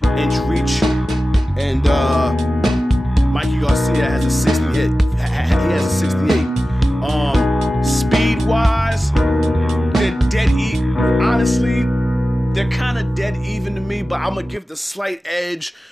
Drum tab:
HH |xxxxxxx|xxxxxxx|xxxxxxx|xxxxxxx|
SD |---ooo-|---o---|---o---|-o-o---|
BD |o----o-|o---oo-|o----o-|o----o-|

HH |xxxxxxx|xxxxxxx|-------|-------|
SD |---o---|---o---|-------|-------|
BD |o----o-|o---oo-|-------|-------|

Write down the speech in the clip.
inch reach, and uh Mikey Garcia has a 68. He has a 68. Um, speed wise, they're dead eat. Honestly, they're kind of dead even to me, but I'm gonna give the slight edge